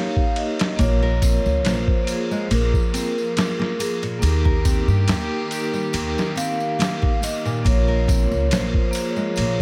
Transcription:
Already playing: A#3 D#4 G4 A#4 C#5 F5
0.17 kick
0.36 D#5, ride
0.59 snare, ride
0.76 A#1 F3 A#3 C#5, kick, ride
0.81 F4 A#4, tambourine
1.03 A#4
1.22 C4, kick, ride, tambourine
1.46 C#2, tambourine
1.65 A#1 C5, snare, ride, tambourine
1.88 kick
2.04 A#3, ride, tambourine
2.10 F4 G#4
2.31 G#3, tambourine
2.51 A#1 A#3 A#4, ride, tambourine
2.74 kick, tambourine
2.94 C4, ride, tambourine
3.18 tambourine
3.37 A#3, snare, ride, tambourine
3.59 A#3, snare
3.79 A#3 G#4, ride, tambourine
4.03 A#2, ride, tambourine
4.19 D#2 D#3 A#3 D#4 G4, ride, tambourine
4.24 G4 A#4
4.45 A#4, kick
4.65 C4, kick, ride, tambourine
4.88 G2, tambourine
5.08 D#2, snare, ride, tambourine
5.48 A#3 D#4, ride, tambourine
5.53 G4 A#4
5.73 G3, tambourine
5.93 D#2 A#3, ride, tambourine
6.18 snare, tambourine
6.36 C4 F5, ride, tambourine
6.60 tambourine
6.79 A#3, snare, ride, tambourine
7.02 A#3, kick
7.22 A#3 D#5, ride, tambourine
7.45 A#2, tambourine
7.62 A#1 F3 A#3, kick, ride, tambourine
7.67 F4 A#4 C#5
7.88 A#4
8.08 C4, kick, ride, tambourine
8.31 C#2, tambourine
8.51 A#1 C5, snare, ride, tambourine
8.74 kick
8.91 A#3, tambourine
8.95 F4 G#4, ride
9.09 C#5
9.16 G#3, tambourine
9.36 A#1 A#3, ride, tambourine

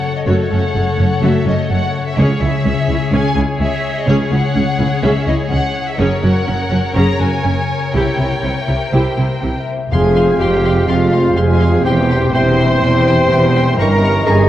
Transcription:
Already playing: F#2 C#3 A3 A4 C#5 F#5
0.11 F#4
0.16 D#5
0.27 F#1 F#2 A3 F#4 C#5
0.43 A3
0.51 F#1 F#2 A3 C#4 F#5
0.60 C#3
0.75 F#1 F#2 A3 F#4
0.91 C#5
0.98 F#1 F#2 A3 C#4
1.07 F#4
1.22 F#1 F#2 C#3 A3 F#4 E5
1.38 F#4
1.45 F#1 F#2 A3 C#4 D#5
1.54 A3
1.70 F#1 F#2 A3 F#4 F#5
1.86 C#5
2.02 F#4
2.06 E5
2.17 C#2 C#3 C#4 G#4 C#5
2.33 G#4
2.41 C#2 C#4 E4 E5
2.49 G#3
2.65 C#2 C#4 G#4
2.81 C#5
2.88 C#2 C#4 E4
2.96 G#4
3.12 C#2 C#4 G#4 G#5
3.28 G#4
3.35 C#2 C#4 E4
3.45 G#3
3.59 C#2 C#4 G#4 E5
3.75 C#5
3.92 G#4
3.97 D#5
4.06 C#2 C#3 C#4 G#4 C#5
4.24 G#3
4.31 C#2 C#4 E4 F#5
4.41 C#4
4.55 C#2 C#4 G#4
4.71 C#5
4.78 C#2 C#4 E4
4.87 G#4
5.03 C#2 C#4 G#4 E5
5.19 G#4
5.27 C#2 C#4 E4 D#5
5.35 G#3
5.50 C#2 C#4 G#4 F#5
5.67 C#5
5.83 G#4
5.89 E5
5.98 F#1 F#2 C#4 G#4 A#4 C#5
6.16 G#4
6.22 F#1 F#2 C#4 F#4 F#5
6.32 A#3
6.46 F#1 F#2 C#4 G#4
6.63 C#5
6.71 F#1 F#2 C#4 F#4
6.80 G#4
6.95 F#1 F#2 C#3 C#4 G#4 A#5
7.19 F#1 F#2 C#4 F#4 G#5
7.28 A#3
7.43 F#1 F#2 C#4 G#4
7.62 C#5
7.78 G#4
7.93 C2 C3 E4 G4 G5
8.12 G4
8.17 C2 C3 E4
8.28 A#3
8.42 C2 C3 C4 E4 G4
8.61 E5
8.68 C2 C3 E4
8.77 G4
8.93 C2 C3 G3 E4 G4 C5
9.10 G4
9.18 C2 C3 E4
9.26 A#3
9.42 C2 C3 C4 E4 G4
9.60 E5
9.76 G4
9.90 F1 F2 C3 G#3 C4 F4 G#4 F5 G#5 C6
10.08 C4
10.15 F5 C6
10.24 C5
10.40 F1 F2 C4 G4 F5 G5 C6
10.56 C3
10.64 F5 C6
10.72 C4
10.88 F1 F2 C3 F4 F5 C6
11.05 C4
11.12 F5 C6
11.21 C5
11.36 F1 F2 C4 G#4 C5 F5 G#5 C6
11.53 C3
11.59 F5 C6
11.70 C4
11.84 E1 E2 E3 G4 G5 C6
12.02 G3
12.10 G5 C6
12.19 C5
12.33 E1 E2 G3 C5 E5 G5 C6
12.51 E3
12.59 G5 C6
12.67 G3
12.81 E1 E2 G5 C6
12.99 E3
13.07 G5 C6
13.16 C5
13.30 E1 E2 G3 E5 G5 C6
13.47 E3
13.56 G5 C6
13.64 G3
13.78 G1 G2 C#4 A#4 D#5 A#5 C#6
13.95 A#3
14.04 A#5 C#6
14.11 C#5
14.26 G1 G2 A#3 G#4 G#5 A#5 C#6
14.43 G3

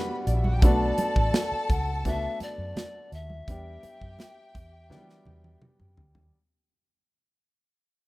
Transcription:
Already playing: G3 B3 D4 F#4 B4 B5
0.27 A#1 D4 D5, closed hi-hat
0.35 E4 E5
0.44 F#4 F#5, high conga
0.53 G4 G5
0.62 B1 A3 B3 D4 F#4 A4 D5 A5, kick, closed hi-hat
0.98 closed hi-hat, muted conga
1.16 A1, kick
1.34 snare, closed hi-hat, high conga
1.52 muted fingered electric bass stroke
1.70 C#2 F#5, kick, closed hi-hat, muted conga
2.05 A3 B3 D4 F#4 E5, kick, closed hi-hat, muted conga, low conga
2.40 D5, muted fingered electric bass stroke, closed hi-hat, muted conga
2.58 F#2
2.76 snare, closed hi-hat, high conga
3.12 D#2 E5, closed hi-hat
3.30 high conga
3.48 E2 G3 B3 D4 G4 G5, kick, closed hi-hat
3.83 muted fingered electric bass stroke, closed hi-hat, muted conga
4.01 F#2, kick
4.19 snare, closed hi-hat, high conga
4.54 E2, kick, closed hi-hat, muted conga
4.90 E3 F#3 B3 D4 G4, snare, low conga
4.96 G3
5.09 snare
5.25 E2, high tom, muted conga, low conga
5.44 high tom
5.62 mid tom, high conga
5.80 F#2, mid tom
5.97 D2, floor tom
6.15 D#2, floor tom, high conga

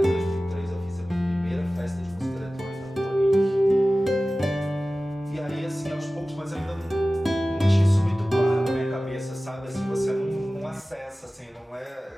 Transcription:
0.02 F2 A4
1.10 F3
2.21 C3
2.59 A4
2.96 G4
3.32 G3 G4
3.70 C4
4.07 C5
4.39 D3 D5
5.48 E4 A4
5.85 D5
6.55 E2
6.90 G4
7.25 E4
7.60 G2 E4
7.97 A2
8.31 B2 G4
8.66 C3 C5
9.74 G3 G4

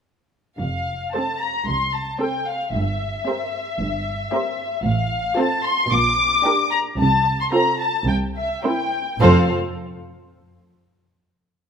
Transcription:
0.59 F1 F2 F5
1.14 C4 A4 C5 A5
1.40 A#5
1.67 C2 C6
1.94 A5
2.20 C4 A4 C5 G5
2.47 F5
2.74 G1 G2 E5
3.26 C4 G4 A#4 C5
3.80 G1 G2
4.33 C4 G4 A#4 C5
4.85 A1 A2 F5
5.37 C4 F4 A4 C5 A5
5.64 C6
5.91 A#1 A#2 D6
6.45 D4 G4 A#4
6.71 A#5
6.99 C2 C3 A5
7.40 C6
7.52 C4 F4 A4 A#5
7.80 A5
8.07 C2 C3 G5
8.36 E5
8.63 C4 E4 A#4 C5 G5
9.21 F1 F2 C4 F4 A4 C5 F5

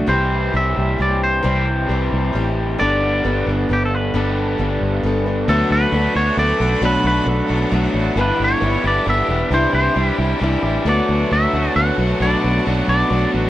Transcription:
0.06 C2 C3 E3 G3 C4 G4 C5
0.10 G4
0.53 C2 E3 G3 C4 G4 E5
0.76 C2 G3 C4 G4
0.98 C2 E3 G3 C4 G4 D5
1.23 C5
1.42 C2 C3 E3 G3 C4 G4
1.89 C2 E3 G3 C4 G4
2.12 C2
2.33 A1 E3 G3 C4 G4
2.78 G1 G2 D3 G3 B3 D4 G4 A4 D5
3.24 G1 G3 B3 D4 A4
3.47 G1 B3 D4 A4
3.69 G1 G3 B3 D4 A4
3.73 G4
3.85 A4
3.95 B4
4.14 G1 G2 D3 G3 B3 D4 G4 A4
4.58 G1 G3 B3 D4 A4
4.81 G1
5.03 G1 G3 B3 D4 A4
5.26 B3 D4 A4
5.48 D2 D3 F#3 A3 B3 D4 F#4 A4 D5 F#5 B5
5.71 D2 A3 D4 F#4 B4
5.92 D2 D3 F#3 A3 B3 D4 F#4 A4
6.15 D2 D3 A3 B3 D4 F#4 A4 C#5
6.37 D2 D3 F#3 A3 B3 D4 F#4 A4 D5
6.59 B1 A3 B3 D4 F#4 A4
6.63 A3
6.82 B1 B2 F#3 A3 B3 D4 F#4 A4 B4
7.04 B1 B3 D4 F#4 B4
7.26 B1 F#3 A3 B3 D4 F#4 A4
7.49 B1 B2 F#3 B3 D4 F#4
7.70 B1 F#3 A3 B3 D4 F#4 A4
7.94 A1 B3 D4 F#4
8.16 G1 G2 D3 E3 G3 B3 D4 E4 G4 B4 E5 G5
8.21 B4
8.40 G1 G3 B3 D4 G4
8.44 C#5
8.61 G1 E3 G3 B3 D4 E4 G4
8.84 G1 G2 D3 G3 B3 D4 G4 D5
9.05 G1 E3 G3 B3 D4 E4 G4
9.10 E5
9.28 E1 G3 B3 D4 G4
9.50 C2 C3 E3 G3 D4 E4 G4 C5 E5
9.73 C2 G3 E4 G4 C5
9.95 C2 E3 G3 D4 E4 G4
10.06 B4
10.18 C2 C3 E3 G3 E4 G4
10.40 C2 E3 G3 D4 E4 G4
10.63 A1 G3 E4 G4
10.85 D2 D3 F#3 A3 B3 D4 F#4
10.89 B4 D5 F#5 A5
11.09 D2 A3 D4 F#4
11.31 D2 D3 F#3 A3 B3 D4 F#4 E5
11.53 D2 D3 F#3 A3 B3 D4 F#4
11.76 D2 D3 F#3 A3 B3 D4 F#4 F#5
11.97 B1 A3 B3 D4 F#4
12.02 A3
12.20 B1 B2 F#3 A3 B3 D4 F#4 D5
12.43 B1 B3 D4 F#4
12.65 B1 F#3 A3 B3 D4 F#4
12.88 B1 B2 F#3 B3 D4 F#4 D5
13.10 B1 F#3 A3 B3 D4 F#4
13.33 A1 B3 D4 F#4

